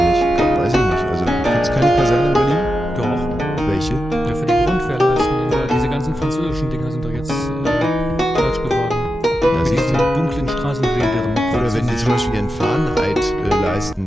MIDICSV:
0, 0, Header, 1, 2, 480
1, 0, Start_track
1, 0, Key_signature, -6, "minor"
1, 0, Tempo, 531915
1, 1283, Time_signature, 4, 2, 24, 8
1, 12569, End_track
2, 0, Start_track
2, 0, Title_t, "Hollow-body jazz guitar"
2, 0, Program_c, 0, 26
2, 0, Note_on_c, 0, 42, 64
2, 0, Note_on_c, 0, 54, 70
2, 0, Note_on_c, 0, 56, 43
2, 0, Note_on_c, 0, 65, 92
2, 0, Note_on_c, 0, 66, 89
2, 178, Note_off_c, 0, 66, 0
2, 191, Note_on_c, 0, 61, 46
2, 334, Note_off_c, 0, 61, 0
2, 341, Note_on_c, 0, 49, 72
2, 348, Note_on_c, 0, 63, 76
2, 489, Note_off_c, 0, 63, 0
2, 656, Note_off_c, 0, 65, 0
2, 668, Note_on_c, 0, 66, 103
2, 807, Note_off_c, 0, 42, 0
2, 823, Note_on_c, 0, 42, 65
2, 1138, Note_off_c, 0, 42, 0
2, 1141, Note_on_c, 0, 44, 61
2, 1148, Note_on_c, 0, 61, 73
2, 1271, Note_off_c, 0, 54, 0
2, 1275, Note_off_c, 0, 49, 0
2, 1290, Note_off_c, 0, 44, 0
2, 1293, Note_off_c, 0, 56, 0
2, 1294, Note_off_c, 0, 61, 0
2, 1294, Note_off_c, 0, 66, 0
2, 1300, Note_on_c, 0, 46, 63
2, 1308, Note_on_c, 0, 53, 45
2, 1310, Note_on_c, 0, 62, 77
2, 1319, Note_on_c, 0, 56, 45
2, 1642, Note_on_c, 0, 65, 93
2, 1771, Note_off_c, 0, 53, 0
2, 1778, Note_off_c, 0, 56, 0
2, 1782, Note_on_c, 0, 53, 68
2, 1789, Note_on_c, 0, 56, 45
2, 2100, Note_off_c, 0, 62, 0
2, 2105, Note_off_c, 0, 65, 0
2, 2121, Note_on_c, 0, 68, 96
2, 2251, Note_off_c, 0, 56, 0
2, 2252, Note_off_c, 0, 46, 0
2, 2253, Note_on_c, 0, 41, 58
2, 2262, Note_on_c, 0, 56, 50
2, 2734, Note_on_c, 0, 47, 57
2, 3054, Note_off_c, 0, 47, 0
2, 3065, Note_on_c, 0, 50, 63
2, 3195, Note_off_c, 0, 53, 0
2, 3209, Note_off_c, 0, 41, 0
2, 3212, Note_off_c, 0, 50, 0
2, 3214, Note_off_c, 0, 56, 0
2, 3221, Note_off_c, 0, 68, 0
2, 3228, Note_on_c, 0, 51, 65
2, 3714, Note_on_c, 0, 58, 62
2, 4047, Note_on_c, 0, 65, 79
2, 4184, Note_off_c, 0, 65, 0
2, 4217, Note_on_c, 0, 66, 71
2, 4508, Note_off_c, 0, 66, 0
2, 4512, Note_on_c, 0, 67, 86
2, 4646, Note_off_c, 0, 51, 0
2, 4656, Note_off_c, 0, 67, 0
2, 4657, Note_on_c, 0, 51, 59
2, 4688, Note_on_c, 0, 68, 81
2, 4975, Note_on_c, 0, 49, 56
2, 4976, Note_off_c, 0, 51, 0
2, 4980, Note_off_c, 0, 68, 0
2, 4984, Note_on_c, 0, 70, 77
2, 5122, Note_off_c, 0, 58, 0
2, 5128, Note_off_c, 0, 49, 0
2, 5130, Note_off_c, 0, 70, 0
2, 5132, Note_on_c, 0, 47, 65
2, 5151, Note_on_c, 0, 69, 66
2, 5609, Note_off_c, 0, 47, 0
2, 5609, Note_on_c, 0, 51, 53
2, 5619, Note_off_c, 0, 69, 0
2, 6582, Note_on_c, 0, 49, 62
2, 6893, Note_off_c, 0, 51, 0
2, 6899, Note_off_c, 0, 49, 0
2, 6905, Note_on_c, 0, 51, 56
2, 6917, Note_on_c, 0, 62, 78
2, 7048, Note_on_c, 0, 52, 63
2, 7054, Note_off_c, 0, 51, 0
2, 7060, Note_off_c, 0, 62, 0
2, 7073, Note_on_c, 0, 63, 53
2, 7384, Note_off_c, 0, 63, 0
2, 7392, Note_on_c, 0, 66, 94
2, 7537, Note_off_c, 0, 66, 0
2, 7537, Note_on_c, 0, 56, 64
2, 7562, Note_on_c, 0, 70, 97
2, 7856, Note_on_c, 0, 67, 80
2, 7869, Note_off_c, 0, 70, 0
2, 8009, Note_off_c, 0, 67, 0
2, 8035, Note_on_c, 0, 68, 75
2, 8335, Note_off_c, 0, 68, 0
2, 8338, Note_on_c, 0, 70, 98
2, 8487, Note_off_c, 0, 52, 0
2, 8490, Note_off_c, 0, 70, 0
2, 8491, Note_off_c, 0, 56, 0
2, 8497, Note_on_c, 0, 52, 68
2, 8512, Note_on_c, 0, 71, 78
2, 8811, Note_off_c, 0, 52, 0
2, 8815, Note_on_c, 0, 51, 58
2, 8821, Note_off_c, 0, 71, 0
2, 8824, Note_on_c, 0, 72, 87
2, 8968, Note_off_c, 0, 51, 0
2, 8971, Note_on_c, 0, 49, 72
2, 8972, Note_off_c, 0, 72, 0
2, 9012, Note_on_c, 0, 71, 78
2, 9455, Note_on_c, 0, 56, 60
2, 9775, Note_on_c, 0, 66, 85
2, 9792, Note_off_c, 0, 71, 0
2, 9908, Note_off_c, 0, 49, 0
2, 9911, Note_off_c, 0, 56, 0
2, 9926, Note_on_c, 0, 42, 69
2, 9927, Note_off_c, 0, 66, 0
2, 9954, Note_on_c, 0, 64, 81
2, 10250, Note_off_c, 0, 64, 0
2, 10253, Note_on_c, 0, 61, 88
2, 10404, Note_off_c, 0, 42, 0
2, 10406, Note_off_c, 0, 61, 0
2, 10412, Note_on_c, 0, 44, 61
2, 10720, Note_on_c, 0, 46, 56
2, 10731, Note_off_c, 0, 44, 0
2, 10879, Note_off_c, 0, 46, 0
2, 10883, Note_on_c, 0, 47, 62
2, 10914, Note_on_c, 0, 68, 69
2, 11361, Note_off_c, 0, 47, 0
2, 11372, Note_on_c, 0, 51, 62
2, 11377, Note_off_c, 0, 68, 0
2, 11398, Note_on_c, 0, 66, 77
2, 11698, Note_off_c, 0, 66, 0
2, 11702, Note_on_c, 0, 70, 99
2, 11848, Note_off_c, 0, 70, 0
2, 11876, Note_on_c, 0, 66, 88
2, 12182, Note_off_c, 0, 66, 0
2, 12193, Note_on_c, 0, 68, 86
2, 12327, Note_on_c, 0, 44, 66
2, 12333, Note_off_c, 0, 68, 0
2, 12569, Note_off_c, 0, 44, 0
2, 12569, Note_off_c, 0, 51, 0
2, 12569, End_track
0, 0, End_of_file